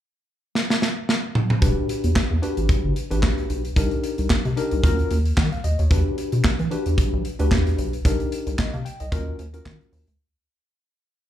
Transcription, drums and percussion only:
0.55 snare medium
0.70 snare medium
0.82 snare medium
1.09 snare medium
1.35 mid tom medium
1.50 mid tom medium
1.62 kick loud
1.62 closed hi-hat loud
1.89 closed hi-hat medium
2.04 closed hi-hat soft
2.16 kick loud
2.16 snare loud
2.16 clap medium
2.43 closed hi-hat medium
2.57 closed hi-hat medium
2.69 kick loud
2.69 closed hi-hat medium
2.96 closed hi-hat medium
3.11 closed hi-hat medium
3.23 kick loud
3.23 snare loud
3.23 clap medium
3.38 closed hi-hat soft
3.50 closed hi-hat medium
3.65 closed hi-hat medium
3.76 kick loud
3.76 closed hi-hat loud
3.91 closed hi-hat soft
4.04 closed hi-hat medium
4.18 closed hi-hat medium
4.30 kick loud
4.30 snare loud
4.30 clap medium
4.45 closed hi-hat soft
4.57 closed hi-hat medium
4.71 closed hi-hat medium
4.84 kick loud
4.84 closed hi-hat medium
4.99 closed hi-hat soft
5.11 closed hi-hat medium
5.25 closed hi-hat medium
5.37 kick loud
5.37 snare loud
5.37 clap medium
5.52 closed hi-hat soft
5.64 closed hi-hat medium
5.79 closed hi-hat soft
5.91 kick loud
5.91 closed hi-hat loud
6.18 closed hi-hat medium
6.32 closed hi-hat soft
6.44 kick loud
6.44 snare loud
6.44 clap medium
6.59 closed hi-hat soft
6.71 closed hi-hat medium
6.86 closed hi-hat medium
6.98 kick loud
6.98 closed hi-hat medium
7.25 closed hi-hat medium
7.39 closed hi-hat medium
7.51 kick loud
7.51 snare loud
7.51 clap medium
7.67 closed hi-hat soft
7.78 closed hi-hat medium
7.93 closed hi-hat soft
8.05 kick loud
8.05 closed hi-hat loud
8.20 closed hi-hat soft
8.32 closed hi-hat medium
8.47 closed hi-hat medium
8.59 kick loud
8.59 snare loud
8.59 clap medium
8.74 closed hi-hat soft
8.86 closed hi-hat medium
9.00 closed hi-hat medium
9.12 kick loud
9.12 closed hi-hat loud
9.39 closed hi-hat medium
9.54 closed hi-hat medium
9.66 kick loud
9.66 snare loud
9.66 clap medium
9.81 closed hi-hat soft
9.93 open hi-hat medium
10.07 closed hi-hat medium

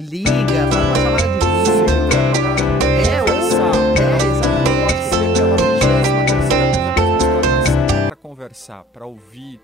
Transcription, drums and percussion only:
0.26 claves medium
0.26 maracas medium
0.73 maracas medium
0.95 maracas soft
1.18 claves medium
1.18 maracas medium
1.42 maracas soft
1.65 maracas medium
1.88 maracas soft
2.11 claves medium
2.11 maracas medium
2.35 maracas medium
2.58 claves medium
2.58 maracas medium
2.81 maracas soft
3.04 maracas medium
3.27 claves medium
3.50 maracas medium
3.74 maracas soft
3.96 claves medium
3.96 maracas medium
4.20 maracas medium
4.43 maracas medium
4.66 maracas soft
4.89 claves medium
4.89 maracas medium
5.13 maracas soft
5.35 maracas medium
5.59 maracas soft
5.81 claves medium
5.81 maracas medium
6.05 maracas medium
6.27 claves medium
6.27 maracas medium
6.51 maracas soft
6.74 maracas medium
6.97 claves medium
7.20 maracas medium
7.44 maracas soft
7.65 claves medium
7.65 maracas medium
7.89 maracas medium

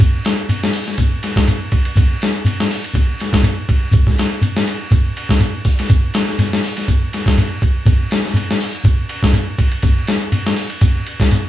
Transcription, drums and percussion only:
0.00 kick loud
0.00 shekere medium
0.25 snare medium
0.25 ride bell medium
0.25 shekere soft
0.49 ride bell medium
0.49 shekere medium
0.64 snare medium
0.73 open hi-hat medium
0.73 shekere soft
0.88 snare soft
0.98 kick medium
0.98 ride bell medium
0.98 shekere medium
1.23 snare soft
1.23 ride bell medium
1.23 shekere soft
1.36 kick medium
1.36 snare medium
1.48 ride bell medium
1.48 shekere medium
1.72 kick medium
1.72 ride bell medium
1.72 shekere soft
1.85 ride bell medium
1.96 kick loud
1.96 ride bell medium
1.96 shekere medium
2.21 snare medium
2.21 ride bell medium
2.21 shekere soft
2.45 ride bell medium
2.45 shekere medium
2.60 snare medium
2.70 open hi-hat medium
2.70 shekere soft
2.84 ride bell medium
2.94 kick medium
2.94 ride bell medium
2.94 shekere medium
3.18 snare soft
3.18 ride bell medium
3.18 shekere soft
3.33 kick medium
3.33 snare medium
3.33 ride bell medium
3.43 ride bell medium
3.43 shekere medium
3.68 kick medium
3.68 ride bell medium
3.68 shekere soft
3.92 kick loud
3.92 ride bell medium
3.92 shekere loud
4.07 kick medium
4.07 snare soft
4.17 snare medium
4.17 ride bell soft
4.17 shekere soft
4.42 ride bell soft
4.42 shekere medium
4.57 snare medium
4.67 ride bell medium
4.67 shekere soft
4.91 kick medium
4.91 ride bell medium
4.91 shekere medium
5.16 ride bell medium
5.16 shekere soft
5.29 kick medium
5.29 snare medium
5.40 ride bell medium
5.40 shekere medium
5.65 kick medium
5.65 open hi-hat medium
5.65 shekere soft
5.79 snare soft
5.79 ride bell medium
5.90 kick loud
5.90 ride bell medium
5.90 shekere medium
6.14 snare medium
6.14 ride bell medium
6.14 shekere soft
6.29 snare soft
6.39 snare soft
6.39 ride bell medium
6.39 shekere medium
6.53 snare medium
6.64 open hi-hat medium
6.64 shekere soft
6.77 snare soft
6.77 ride bell medium
6.88 kick medium
6.88 ride bell medium
6.88 shekere medium
7.13 snare soft
7.13 ride bell medium
7.13 shekere soft
7.26 kick medium
7.26 snare medium
7.26 ride bell medium
7.38 ride bell medium
7.38 shekere medium
7.62 kick medium
7.62 ride bell medium
7.62 shekere soft
7.86 kick loud
7.86 ride bell medium
7.86 shekere medium
8.10 snare medium
8.10 ride bell soft
8.10 shekere soft
8.26 snare soft
8.34 ride bell soft
8.34 shekere medium
8.51 snare medium
8.60 open hi-hat medium
8.60 shekere soft
8.84 kick medium
8.84 ride bell medium
8.84 shekere medium
9.08 ride bell medium
9.08 shekere soft
9.23 kick medium
9.23 snare medium
9.32 ride bell medium
9.32 shekere medium
9.58 kick medium
9.58 ride bell medium
9.58 shekere soft
9.72 ride bell medium
9.82 kick loud
9.82 ride bell medium
9.82 shekere medium
10.07 snare medium
10.07 ride bell medium
10.07 shekere soft
10.32 ride bell medium
10.32 shekere medium
10.47 snare medium
10.56 open hi-hat medium
10.56 shekere soft
10.70 ride bell medium
10.81 kick medium
10.81 ride bell medium
10.81 shekere medium
11.07 ride bell medium
11.07 shekere soft
11.20 kick medium
11.20 snare medium
11.20 ride bell medium
11.31 ride bell medium
11.31 shekere medium

